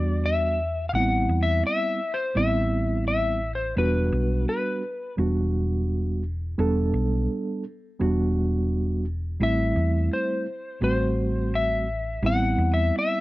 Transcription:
Already playing: E2 G3 B3 D4 F#4 D5
0.26 E5
0.89 F5
0.93 A1 G3 B3 C4 E4 F#5
1.29 E2
1.43 E5
1.67 E5
2.14 C5
2.35 A1 G3 B3 C4 E4 E5
3.08 E5
3.55 C5
3.76 E1 G3 B3 D4 F#4 B4
4.12 B1
4.49 B4
5.17 E1 G3 B3 D4 F#4
6.58 E1 G3 B3 D4 A4
6.94 B1
7.99 E1 G3 B3 D4 F#4
9.40 A1 G3 A3 C4 E4 E5
9.76 E2
10.13 C5
10.81 A1 G3 A3 C4 F#4 C5
11.55 E5
12.22 A1 G3 B3 C4 E4 F#5
12.58 E2
12.74 E5
12.99 E5

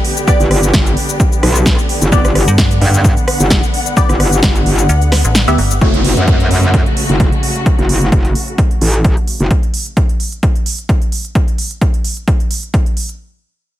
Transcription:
Already playing: D3 B3 G4 D5
0.05 open hi-hat
0.17 closed hi-hat, shaker
0.28 B3 G4 D5, kick, closed hi-hat, shaker
0.40 G1, closed hi-hat, shaker
0.51 cross-stick, open hi-hat
0.63 closed hi-hat, shaker
0.74 G1, kick, snare, closed hi-hat, shaker
0.86 closed hi-hat, shaker
0.97 open hi-hat
1.09 closed hi-hat, shaker
1.20 kick, closed hi-hat, shaker
1.32 closed hi-hat, shaker
1.43 B1, cross-stick, open hi-hat
1.55 closed hi-hat, shaker
1.66 kick, snare, closed hi-hat, shaker
1.79 closed hi-hat, shaker
1.89 open hi-hat
2.02 G1, closed hi-hat, shaker
2.12 G1 B3 G4 D5 F#5, kick, closed hi-hat, shaker
2.25 cross-stick, closed hi-hat, shaker
2.35 cross-stick, open hi-hat
2.48 G2, closed hi-hat, shaker
2.58 kick, snare, closed hi-hat, shaker
2.71 closed hi-hat, shaker
2.81 G2, open hi-hat
2.94 closed hi-hat, shaker
3.04 kick, closed hi-hat, shaker
3.17 closed hi-hat, shaker
3.28 cross-stick, open hi-hat
3.40 G1, closed hi-hat, shaker
3.50 kick, snare, closed hi-hat, shaker
3.63 closed hi-hat, shaker
3.74 open hi-hat
3.86 closed hi-hat, shaker
3.97 B3 G4 D5, kick, closed hi-hat, shaker
4.09 G1, cross-stick, closed hi-hat, shaker
4.20 cross-stick, open hi-hat
4.32 closed hi-hat, shaker
4.43 G1, kick, snare, closed hi-hat, shaker
4.55 closed hi-hat, shaker
4.66 G1, open hi-hat
4.79 closed hi-hat, shaker
4.89 D2, closed hi-hat, shaker
5.02 closed hi-hat, shaker
5.12 cross-stick, snare, open hi-hat
5.25 A1, closed hi-hat, shaker
5.35 snare, closed hi-hat, shaker
5.48 D2 B3 G4 E5, closed hi-hat, shaker
5.58 G1, open hi-hat
5.71 closed hi-hat, shaker
5.81 F#1 C#3 A3 F#4 C#5, kick, closed hi-hat, downlifter
5.94 closed hi-hat
6.04 open hi-hat
6.17 F#2, closed hi-hat
6.28 kick, closed hi-hat
6.40 closed hi-hat
6.51 F#2, open hi-hat
6.63 closed hi-hat
6.74 kick, closed hi-hat
6.86 closed hi-hat
6.97 open hi-hat
7.09 F#1, closed hi-hat
7.20 kick, closed hi-hat
7.32 closed hi-hat
7.43 open hi-hat
7.56 closed hi-hat
7.66 kick, closed hi-hat
7.79 F#1, closed hi-hat
7.89 open hi-hat
8.02 closed hi-hat
8.12 F#1, kick, closed hi-hat
8.25 closed hi-hat
8.35 open hi-hat
8.48 closed hi-hat
8.58 kick, closed hi-hat
8.71 closed hi-hat
8.81 A1, open hi-hat
8.94 closed hi-hat
9.04 kick, closed hi-hat
9.17 closed hi-hat
9.28 open hi-hat
9.40 F#1, closed hi-hat
9.51 kick, closed hi-hat
9.63 closed hi-hat
9.74 open hi-hat
9.86 closed hi-hat
9.97 kick, closed hi-hat
10.09 closed hi-hat
10.20 open hi-hat
10.32 closed hi-hat
10.43 kick, closed hi-hat
10.56 closed hi-hat
10.66 open hi-hat
10.79 closed hi-hat
10.89 kick, closed hi-hat
11.02 closed hi-hat
11.12 open hi-hat
11.25 closed hi-hat
11.35 kick, closed hi-hat
11.48 closed hi-hat
11.58 open hi-hat
11.71 closed hi-hat
11.81 kick, closed hi-hat
11.94 closed hi-hat
12.04 open hi-hat
12.17 closed hi-hat
12.28 kick, closed hi-hat
12.40 closed hi-hat
12.51 open hi-hat
12.63 closed hi-hat
12.74 kick, closed hi-hat
12.86 closed hi-hat
12.97 open hi-hat
13.09 closed hi-hat

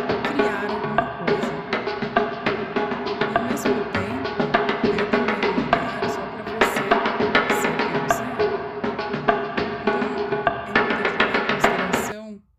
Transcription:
0.09 bombo low, djembe slap, djembe tone, low conga, djembe bass, shekere
0.25 djembe slap
0.39 cowbell, djembe tone
0.54 djembe slap, high conga
0.69 djembe tone, shekere
0.84 cowbell, high conga
0.98 bombo rim, bombo low, high conga
1.27 bombo rim, cowbell, high conga, djembe tone, low conga, djembe bass, shekere
1.43 djembe tone
1.72 bombo low, djembe slap
1.87 cowbell, shekere
2.02 djembe tone, high conga, shekere
2.16 bombo rim, cowbell, high conga, djembe tone
2.32 shekere
2.46 bombo low, djembe slap, low conga, djembe bass, shekere
2.76 cowbell, djembe tone
2.91 djembe slap, high conga, djembe tone
3.06 djembe tone, shekere
3.21 cowbell, djembe slap, high conga
3.36 bombo rim, bombo low, djembe slap
3.50 djembe tone
3.65 bombo rim, cowbell, djembe tone, high conga, djembe bass, low conga, shekere
3.81 djembe tone
3.95 djembe slap
4.10 bombo low, djembe slap
4.25 cowbell, shekere
4.40 djembe tone, high conga, shekere
4.54 bombo rim, cowbell, djembe slap, djembe tone, high conga
4.69 djembe slap
4.83 bombo low, high conga, djembe bass, low conga, shekere
4.98 djembe slap, high conga
5.13 bombo rim, cowbell, djembe slap, djembe tone, shekere
5.28 djembe slap, high conga
5.43 djembe slap, djembe tone, shekere
5.58 djembe slap, high conga, djembe bass
5.73 bombo rim, bombo low, djembe slap
5.88 bombo rim, djembe slap, shekere
6.02 cowbell, djembe slap, djembe bass, low conga, shekere
6.17 djembe tone
6.32 djembe slap
6.47 bombo low, djembe slap, shekere
6.61 cowbell, djembe slap, high conga, shekere
6.76 djembe slap, high conga
6.91 bombo rim, cowbell, djembe slap, djembe tone, shekere
7.06 bombo rim, djembe slap, shekere
7.20 bombo low, djembe slap, djembe tone, djembe bass, low conga, shekere
7.35 djembe slap
7.50 cowbell, djembe slap
7.64 djembe slap, high conga
7.79 djembe slap, djembe tone, shekere
7.95 cowbell, djembe tone, high conga
8.10 bombo rim, bombo low, djembe slap, high conga
8.39 bombo rim, cowbell, high conga, djembe bass, low conga, shekere
8.54 djembe tone
8.84 bombo low, djembe slap, djembe tone
8.99 cowbell, shekere
9.13 djembe tone, high conga, shekere
9.27 bombo rim, cowbell, djembe tone, high conga
9.44 shekere
9.57 bombo low, djembe slap, djembe tone, djembe bass, low conga, shekere
9.87 cowbell, djembe tone
10.01 djembe slap, djembe tone, high conga
10.16 djembe tone, shekere
10.31 cowbell, high conga
10.46 bombo rim, bombo low, djembe slap, high conga
10.75 bombo rim, cowbell, djembe slap, high conga, djembe bass, low conga, shekere
10.90 djembe slap, djembe tone
11.05 djembe slap
11.19 bombo low, djembe slap
11.34 cowbell, djembe slap, shekere
11.49 djembe slap, high conga, shekere
11.64 bombo rim, cowbell, djembe slap, djembe tone, high conga
11.79 djembe slap, shekere
11.93 bombo low, djembe slap, djembe bass, low conga, shekere

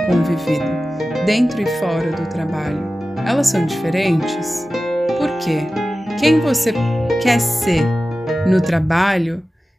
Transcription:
Already playing: D#5
0.09 D#3 A#3 C#4 G4 C#5
0.47 C5
0.60 D#3 C#4
1.00 A#4
1.10 D#3
1.15 C5
1.49 C#5
1.62 D#3 A#4
1.97 F3 A#4
2.12 G2
2.49 F4
2.65 G2 D4
3.01 F4
3.16 C3 G3 A#3 E4
3.54 G#4
3.67 C#3 G4
4.02 E3 G4
4.19 F3 C4 D#4 G#4
4.55 D#4
4.70 F3 C5
5.09 G4
5.21 F3
5.56 D#4
5.72 G3
5.76 G#4
6.06 G#3 G#4
6.20 A#2 F3 D4 G#4
6.25 F4 A#4
6.75 A#2 C5
7.10 A#4
7.25 A#2 G#4
7.62 G#4
7.76 A#2 A#4
8.11 F4
8.27 D#3 A#4
8.64 C#5

